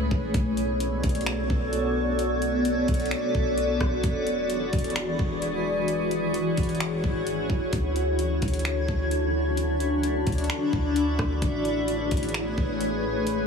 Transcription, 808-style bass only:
0.11 A1
0.34 B1
1.04 B1
1.50 B1
2.89 B1
3.35 B1
3.81 B1
4.04 E1
4.73 E1
5.19 E1
6.58 E1
7.04 G#1
7.50 E1
7.73 D2
8.42 D2
8.88 D2
10.27 D2
10.73 D2
11.19 D2
11.42 A1
12.12 A1
12.58 A1

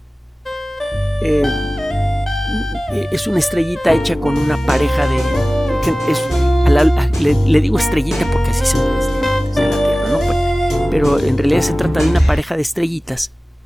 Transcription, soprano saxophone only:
0.45 C5
0.80 D5
1.44 G5
1.78 D#5
1.91 F5
2.26 G5
2.75 F5
2.90 D5
3.42 D5
3.76 C5
3.91 A#4
4.26 A#4
4.72 C5
5.37 D5
5.69 C5
6.34 F5
7.79 A#4
8.13 A#4
8.61 C5
9.23 C5
9.57 D5
10.22 F5

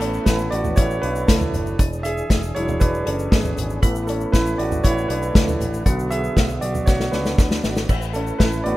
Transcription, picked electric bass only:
Already playing: A1
0.26 A1
0.52 A1
0.78 A1
1.03 B1
1.29 C#2
1.54 F#1
1.79 E1
2.30 E1
2.56 E1
2.81 E1
3.06 F#1
3.32 G#1
3.57 G#1
3.83 A1
4.33 A1
4.58 A1
4.85 A1
5.09 B1
5.35 C#2
5.60 A1
5.86 B1
6.37 B1
6.62 B1
6.88 B1
7.13 C#2
7.38 D2
7.64 G#1
7.89 A1
8.40 A1
8.65 A1

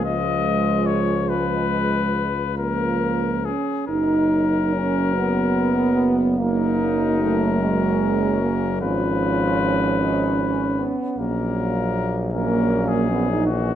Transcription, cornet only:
0.05 D#5
0.86 C#5
1.29 B4
2.58 A#4
3.45 G#4
3.87 A#4
6.39 A#4
8.81 B4
11.16 A#4
12.33 A#4
12.88 G#4
13.46 F#4

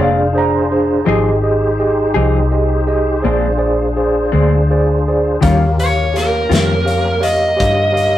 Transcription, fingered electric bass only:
0.00 F1
1.07 G#1
2.15 C2
3.25 A#1
4.33 D2
5.42 D#2
6.51 F2
7.60 G2

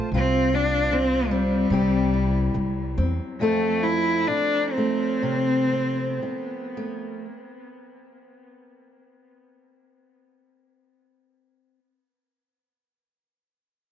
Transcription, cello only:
0.16 C4
0.55 D4
0.93 C4
1.31 G3
3.40 A3
3.83 E4
4.28 D4
4.73 C4

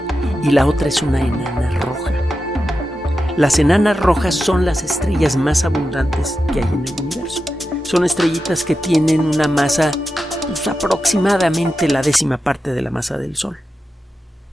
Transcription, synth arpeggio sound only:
0.09 D4
0.34 F4
0.47 F4
0.58 D4
0.83 D4
1.08 F4
1.21 F4
1.32 D4
1.57 D4
1.81 F4
1.95 F4
2.06 D4
2.31 D4
2.55 F4
2.69 F4
2.80 D4
3.04 D4
3.29 F4
3.43 F4
3.53 D4
3.78 D4
4.03 F4
4.16 F4
4.27 D4
4.52 D4
4.77 F4
4.90 F4
5.01 D4
5.26 D4
5.50 F4
5.64 F4
5.75 D4
5.99 D4
6.24 D4
6.49 F4
6.73 D4
6.98 D4
7.22 F4
7.36 F4
7.47 D4
7.72 D4
7.96 F4
8.10 F4
8.21 D4
8.45 D4
8.70 F4
8.84 F4
8.95 D4
9.19 D4
9.44 F4
9.57 F4
9.68 D4
9.93 D4
10.17 F4
10.31 F4
10.42 D4
10.67 D4
10.91 F4
11.05 F4
11.16 D4
11.40 D4
11.65 F4
11.79 F4
11.90 D4

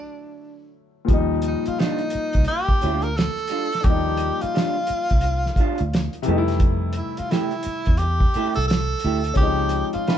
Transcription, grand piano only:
Already playing: D3 F#3 A3 E4 C#5
1.05 A#2 F3
1.10 G3 A#3 D#4
3.81 F3 D4
3.85 G3 A#3
3.90 D#4
6.22 C3 E3
6.27 G3 A3 D#4
6.38 E4
9.34 D#3 G#3 C#4
9.40 F3 C4 D#4

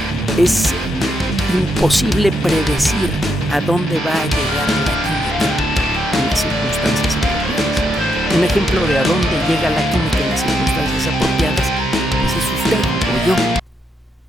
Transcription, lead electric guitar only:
4.33 D5
4.48 F5
5.05 G5
5.32 F5
5.50 G5
5.58 A5
5.96 G5
6.13 F5
6.31 D#5
6.50 D5
7.23 F5
7.43 D5
7.99 C5
8.27 D5
8.53 A#4
8.86 C5
9.06 D5
9.26 D#5
9.41 F5
10.15 D#5
10.32 G5
10.87 A5
11.14 G5
11.43 A5
11.60 G5
11.79 A#5
12.32 C6
12.60 A#5
12.89 C6
13.03 D5
13.22 F5

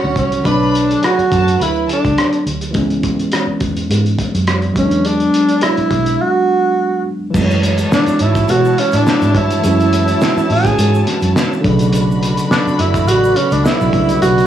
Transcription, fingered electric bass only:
0.04 D2
0.16 C2
0.46 B1
1.18 muted fingered electric bass stroke
1.32 F#2
1.60 D2
2.05 C#2
2.46 D2
2.75 C#2
3.47 muted fingered electric bass stroke
3.61 E2
3.90 G#2
4.35 F#2
4.76 E2
5.78 muted fingered electric bass stroke
5.91 B1
7.34 F#2
8.07 muted fingered electric bass stroke
8.20 G#2
8.50 B2
8.93 A2
9.22 G#2
9.35 G2
9.65 F#2
10.37 muted fingered electric bass stroke
10.50 A2
10.78 G#2
11.22 F#2
11.64 B1
12.66 muted fingered electric bass stroke
12.79 F#1
13.07 A1
13.52 C#2
13.81 B1
13.93 C2
14.23 B1

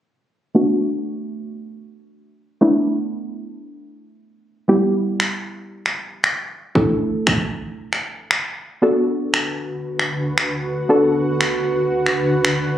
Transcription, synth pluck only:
0.55 A3 B3 D4 F#4
2.61 A3 B3 D4 E4
4.68 G3 B3 E4 G4
6.75 A3 D4 E4 A4
8.82 B3 D4 F#4 A4
10.89 B3 D4 F#4 A4

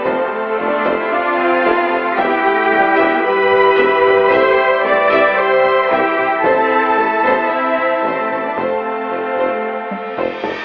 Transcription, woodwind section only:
Already playing: G3 A4
0.04 F5 C6
2.18 E4 G4 B4 E5
6.43 A4
8.56 C4 F5

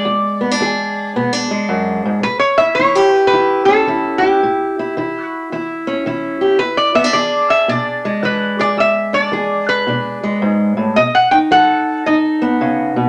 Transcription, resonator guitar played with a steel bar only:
Already playing: D5
2.23 B4
2.39 C#5
2.58 E5
2.75 C#5
3.27 B4
3.65 A4
4.18 G4
5.21 F#4
6.59 B4
6.77 D5
6.95 E5
7.13 D5
7.50 E5
7.69 D5
8.25 B4
8.61 D5
8.80 E5
9.14 D5
9.69 B4
10.96 D#5
11.15 F#5
11.31 G5
11.52 F#5
12.06 D#5

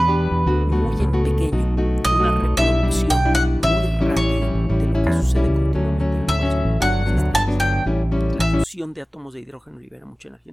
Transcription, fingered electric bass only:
Already playing: E2
0.31 E2
0.46 D2
0.84 A1
1.00 C#2
1.52 B1
2.05 B1
2.42 B1
2.57 B1
2.95 B1
3.10 B1
3.63 A1
4.16 A1
4.54 A1
4.69 A1
5.06 E2
5.22 B1
5.47 C#2
5.75 D2
6.28 D2
6.65 A1
6.80 G1
7.18 D2
7.34 G1
7.86 A1
8.39 A1

